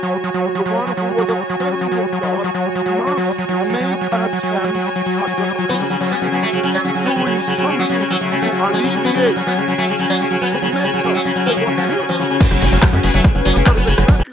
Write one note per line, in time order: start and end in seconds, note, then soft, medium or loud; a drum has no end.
0.00 0.15 F#3 medium
0.00 12.41 F#4 medium
0.00 14.24 F#4 medium
0.00 14.24 C#5 medium
0.00 14.24 G#5 medium
0.13 0.17 G#3 medium
0.24 0.30 F#3 medium
0.34 0.46 F#3 medium
0.45 0.49 G#3 medium
0.55 0.61 F#3 medium
0.66 0.78 F#3 medium
0.76 0.80 G#3 medium
0.87 0.93 F#3 medium
0.97 1.09 F#3 medium
1.08 1.12 G#3 medium
1.18 1.24 F#3 medium
1.29 1.41 F#3 medium
1.39 1.43 G#3 medium
1.50 1.56 F#3 medium
1.60 1.72 F#3 medium
1.71 1.75 G#3 medium
1.81 1.87 F#3 medium
1.92 2.04 F#3 medium
2.02 2.06 G#3 medium
2.13 2.19 F#3 medium
2.23 2.35 F#3 medium
2.33 2.38 G#3 medium
2.44 2.50 F#3 medium
2.54 2.66 F#3 medium
2.65 2.69 G#3 medium
2.75 2.82 F#3 medium
2.86 2.98 F#3 medium
2.96 3.01 G#3 medium
3.07 3.13 F#3 medium
3.17 3.29 F#3 medium
3.28 3.32 G#3 medium
3.38 3.45 F#3 medium
3.49 3.61 F#3 medium
3.59 3.63 G#3 medium
3.70 3.76 F#3 medium
3.80 3.92 F#3 medium
3.91 3.95 G#3 medium
4.01 4.07 F#3 medium
4.12 4.24 F#3 medium
4.22 4.26 G#3 medium
4.33 4.39 F#3 medium
4.43 4.55 F#3 medium
4.54 4.58 G#3 medium
4.64 4.70 F#3 medium
4.75 4.87 F#3 medium
4.85 4.89 G#3 medium
4.96 5.02 F#3 medium
5.06 5.18 F#3 medium
5.17 5.21 G#3 medium
5.27 5.33 F#3 medium
5.38 5.50 F#3 medium
5.48 5.52 G#3 medium
5.59 5.65 F#3 medium
5.69 5.81 F#3 medium
5.69 5.75 B3 medium
5.80 5.85 C#3 medium
5.80 5.84 G#3 medium
5.90 5.96 C#3 medium
5.90 5.96 F#3 medium
6.01 6.06 C#3 medium
6.01 6.13 F#3 medium
6.11 6.15 G#3 medium
6.11 6.16 B3 medium
6.22 6.27 C#3 medium
6.22 6.28 F#3 medium
6.22 6.28 B3 medium
6.32 6.37 C#3 medium
6.32 6.44 F#3 medium
6.32 6.39 B3 medium
6.43 6.47 G#3 medium
6.43 6.48 A3 medium
6.53 6.58 C#3 medium
6.53 6.59 F#3 medium
6.63 6.69 C#3 medium
6.63 6.76 F#3 medium
6.74 6.79 F#3 medium
6.74 6.78 G#3 medium
6.84 6.90 C#3 medium
6.84 6.91 F#3 medium
6.84 6.95 C#4 medium
6.95 7.00 C#3 medium
6.95 7.07 F#3 medium
7.05 7.10 G#3 medium
7.05 7.11 B3 medium
7.16 7.21 C#3 medium
7.16 7.22 F#3 medium
7.26 7.32 C#3 medium
7.26 7.38 F#3 medium
7.37 7.41 G#3 medium
7.47 7.53 C#3 medium
7.47 7.54 F#3 medium
7.58 7.63 C#3 medium
7.58 7.70 F#3 medium
7.68 7.74 C#3 medium
7.68 7.73 G#3 medium
7.79 7.84 F#3 medium
7.79 7.85 F#3 medium
7.79 7.86 B3 medium
7.89 7.95 C#3 medium
7.89 8.01 F#3 medium
7.89 7.96 B3 medium
8.00 8.05 C#3 medium
8.00 8.04 G#3 medium
8.10 8.16 F#3 medium
8.10 8.17 F#3 medium
8.21 8.26 C#3 medium
8.21 8.33 F#3 medium
8.21 8.63 A3 medium
8.31 8.37 C#3 medium
8.31 8.36 G#3 medium
8.42 8.48 F#3 medium
8.42 8.47 A3 medium
8.52 8.58 C#3 medium
8.52 8.64 F#3 medium
8.63 8.68 C#3 medium
8.63 8.67 G#3 medium
8.73 8.80 F#3 medium
8.73 8.79 G#3 medium
8.84 8.89 C#3 medium
8.84 8.96 F#3 medium
8.94 9.00 C#3 medium
8.94 8.98 G#3 medium
9.05 9.11 F#3 medium
9.05 9.10 B3 loud
9.15 9.21 C#3 medium
9.15 9.27 F#3 medium
9.26 9.31 C#3 medium
9.26 9.30 G#3 medium
9.36 9.42 C#3 medium
9.36 9.42 F#3 medium
9.47 9.59 F#3 medium
9.47 9.52 B3 medium
9.57 9.63 C#3 medium
9.57 9.61 G#3 medium
9.68 9.73 C#3 medium
9.68 9.74 F#3 medium
9.78 9.90 F#3 medium
9.78 9.84 A3 medium
9.89 9.94 C#3 medium
9.89 9.93 G#3 medium
9.99 10.05 C#3 medium
9.99 10.05 F#3 medium
10.10 10.15 F#3 loud
10.10 10.22 F#3 medium
10.20 10.26 C#3 medium
10.20 10.24 G#3 medium
10.31 10.36 C#3 medium
10.31 10.37 F#3 medium
10.41 10.53 F#3 medium
10.41 10.47 B3 medium
10.52 10.57 C#3 medium
10.52 10.56 G#3 medium
10.62 10.68 C#3 medium
10.62 10.68 F#3 medium
10.73 10.85 F#3 medium
10.83 10.89 C#3 medium
10.83 10.87 G#3 medium
10.94 10.99 C#3 medium
10.94 11.00 F#3 medium
11.04 11.10 C#3 medium
11.04 11.16 F#3 medium
11.15 11.20 F#3 medium
11.15 11.19 G#3 medium
11.25 11.30 C#3 medium
11.25 11.31 F#3 medium
11.36 11.41 C#3 medium
11.36 11.48 F#3 medium
11.46 11.51 F3 medium
11.46 11.50 G#3 medium
11.57 11.62 C#3 medium
11.57 11.63 F#3 medium
11.67 11.72 C#3 medium
11.67 11.70 F#3 medium
11.77 11.83 F3 medium
11.77 11.90 F#3 medium
11.88 11.93 C#3 medium
11.88 11.94 F#4 medium
11.98 12.04 C#3 medium
12.09 12.14 F3 medium
12.09 12.12 F#3 medium
12.19 12.25 C#3 medium
12.19 12.24 F3 medium
12.30 12.35 C#3 medium
12.40 12.47 F#3 medium
12.40 12.46 B3 loud
12.40 14.24 B4 medium
12.40 kick loud
12.40 closed hi-hat medium
12.40 crash loud
12.40 impact medium
12.51 12.58 F#1 medium
12.51 12.56 C#3 medium
12.51 12.63 F#3 medium
12.51 cross-stick soft
12.61 12.68 F#1 loud
12.61 12.67 C#3 medium
12.61 12.66 G#3 medium
12.61 open hi-hat loud
12.72 12.79 F#1 medium
12.72 12.77 C#3 medium
12.72 12.78 F#3 medium
12.72 closed hi-hat medium
12.82 12.94 F#3 medium
12.82 12.88 B3 medium
12.82 kick loud
12.82 cross-stick medium
12.82 clap loud
12.82 closed hi-hat medium
12.93 13.00 F#2 medium
12.93 12.98 C#3 medium
12.93 12.97 G#3 medium
12.93 13.00 B3 medium
13.03 13.10 F#1 loud
13.03 13.09 C#3 medium
13.03 13.10 F#3 medium
13.03 13.10 B3 medium
13.03 open hi-hat loud
13.14 13.21 F#1 medium
13.14 13.26 F#3 medium
13.14 13.19 A3 loud
13.14 closed hi-hat medium
13.24 13.30 C#3 medium
13.24 13.29 G#3 medium
13.24 kick loud
13.24 cross-stick soft
13.24 closed hi-hat medium
13.35 13.42 F#1 medium
13.35 13.40 C#3 medium
13.35 13.41 F#3 medium
13.45 13.52 F#1 loud
13.45 13.51 F#3 loud
13.45 13.57 F#3 medium
13.45 open hi-hat loud
13.56 13.63 F#1 loud
13.56 13.61 C#3 medium
13.56 13.60 G#3 medium
13.56 closed hi-hat medium
13.66 13.72 C#3 medium
13.66 13.73 F#3 medium
13.66 kick loud
13.66 cross-stick soft
13.66 clap loud
13.66 closed hi-hat medium
13.77 13.84 F#1 medium
13.77 13.89 F#3 medium
13.77 13.82 B3 medium
13.87 13.94 F#1 loud
13.87 13.93 C#3 medium
13.87 13.91 G#3 medium
13.87 open hi-hat loud
13.98 14.05 F#1 medium
13.98 14.03 C#3 medium
13.98 14.04 F#3 medium
13.98 cross-stick medium
13.98 closed hi-hat medium
14.08 14.20 F#3 medium
14.08 kick loud
14.08 closed hi-hat medium
14.19 14.24 F#1 medium
14.19 14.24 C#3 medium
14.19 14.23 G#3 medium